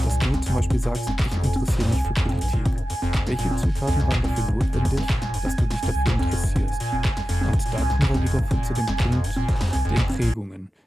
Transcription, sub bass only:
0.09 0.42 C2 loud
0.46 0.56 F1 medium
0.83 0.92 F1 loud
1.07 1.64 F1 loud
1.80 1.90 F2 medium
1.92 2.02 C2 medium
2.04 2.14 F1 loud
2.41 2.51 A#1 loud
2.78 2.87 F1 loud
3.02 3.59 F1 loud
3.87 3.97 C2 loud
4.00 4.32 C2 loud
4.36 4.46 F1 medium
4.73 4.82 F1 loud
4.97 5.54 F1 loud
5.83 5.92 D#1 loud
5.95 6.27 C2 medium
6.31 6.64 F1 medium
6.68 6.78 F1 loud
6.92 7.49 F1 loud
7.78 7.87 C2 loud
7.90 8.22 C2 loud
8.26 8.36 F1 medium
8.63 8.73 F1 loud
8.87 9.44 F1 loud
9.61 9.70 F2 medium
9.73 9.83 C2 medium
9.85 9.95 F1 medium
10.22 10.31 A#1 loud

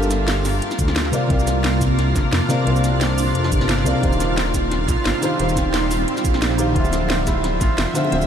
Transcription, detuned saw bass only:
0.00 0.61 G1 loud
0.79 1.12 D2 medium
1.30 1.97 C2 loud
1.99 2.14 C2 medium
2.15 2.24 G1 medium
2.33 2.41 F2 medium
2.67 3.34 C2 loud
3.35 3.50 F2 medium
3.52 3.85 G1 loud
3.86 3.94 C2 medium
4.03 4.70 D#1 loud
4.72 4.87 D#1 medium
4.88 4.97 A#1 medium
5.06 5.14 G1 medium
5.39 6.06 D#1 loud
6.25 6.75 A#1 medium
6.76 7.43 D1 loud
7.44 7.59 D1 medium
7.61 7.69 A1 medium
7.78 7.86 F1 medium
8.12 8.27 D1 loud

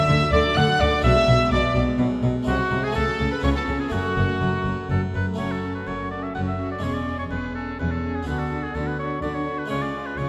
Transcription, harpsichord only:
0.00 0.98 A3 medium
0.00 0.99 D4 medium
0.00 1.00 F#4 medium
0.09 0.31 D3 medium
0.33 0.54 D3 medium
0.57 0.78 D3 medium
0.80 1.02 D3 medium
1.00 2.41 G#3 medium
1.00 2.42 D4 medium
1.00 2.43 F#4 medium
1.04 1.25 B2 medium
1.28 1.49 B2 medium
1.51 1.73 B2 medium
1.75 1.97 B2 medium
1.99 2.21 B2 medium
2.23 2.45 B2 medium
2.43 2.92 G#3 medium
2.43 2.93 D#4 medium
2.43 2.92 F#4 medium
2.47 2.69 C3 medium
2.71 2.93 C3 medium
2.91 3.40 A3 medium
2.91 3.40 C#4 medium
2.91 3.42 F#4 medium
2.95 3.17 C#3 medium
3.19 3.41 C#3 medium
3.40 3.89 B3 medium
3.40 3.88 C#4 medium
3.40 3.91 F4 medium
3.44 3.66 C#3 medium
3.68 3.90 C#3 medium
3.88 5.33 A3 medium
3.88 5.34 C#4 medium
3.88 5.35 F#4 medium
3.93 4.15 F#2 medium
4.17 4.39 F#2 medium
4.41 4.63 F#2 medium
4.66 4.88 F#2 medium
4.90 5.12 F#2 medium
5.14 5.37 F#2 medium
5.34 6.76 A3 soft
5.34 6.77 C#4 soft
5.34 6.78 F#4 soft
5.38 5.78 F#2 soft
5.87 6.26 F#2 soft
6.35 6.74 F#2 soft
6.79 8.21 G#3 soft
6.79 8.22 C#4 soft
6.79 8.23 G#4 soft
6.83 7.22 E2 soft
7.31 7.70 E2 soft
7.80 8.19 E2 soft
8.23 9.64 B3 soft
8.23 9.65 F#4 soft
8.27 8.66 D3 soft
8.75 9.14 D3 soft
9.22 9.61 D3 soft
9.66 10.29 G#3 soft
9.66 10.29 F4 soft
9.66 10.29 G#4 soft
9.70 10.09 C#3 soft
10.18 10.29 C#3 soft

